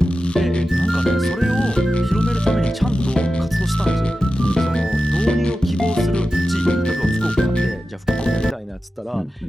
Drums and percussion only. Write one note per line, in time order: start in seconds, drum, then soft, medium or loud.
0.01 low conga medium
0.01 long guiro medium
0.35 high conga medium
0.35 short guiro medium
0.54 short guiro medium
0.71 long guiro medium
1.06 high conga medium
1.06 short guiro medium
1.24 short guiro medium
1.41 low conga medium
1.41 long guiro medium
1.59 high conga medium
1.76 high conga medium
1.76 short guiro medium
1.94 short guiro medium
2.11 low conga medium
2.11 long guiro medium
2.46 high conga medium
2.46 short guiro medium
2.64 short guiro medium
2.81 low conga medium
2.81 long guiro medium
2.99 high conga medium
3.16 high conga medium
3.16 low conga medium
3.16 short guiro medium
3.34 short guiro medium
3.51 long guiro medium
3.86 high conga medium
3.86 short guiro medium
4.05 short guiro medium
4.21 low conga medium
4.21 long guiro medium
4.39 high conga medium
4.56 high conga medium
4.56 low conga medium
4.56 short guiro medium
4.75 short guiro medium
4.93 long guiro medium
5.27 high conga medium
5.27 short guiro medium
5.45 short guiro medium
5.62 low conga medium
5.62 long guiro medium
5.79 high conga medium
5.97 high conga medium
5.97 short guiro medium
6.15 short guiro medium
6.32 low conga medium
6.32 long guiro medium
6.68 high conga medium
6.68 short guiro medium
6.85 short guiro medium
7.02 low conga medium
7.02 long guiro medium
7.38 high conga medium
7.38 low conga medium
7.38 short guiro medium
7.55 short guiro medium
8.08 high conga loud
8.08 long guiro loud
8.26 high conga loud
8.26 long guiro loud
8.44 high conga loud
8.44 long guiro loud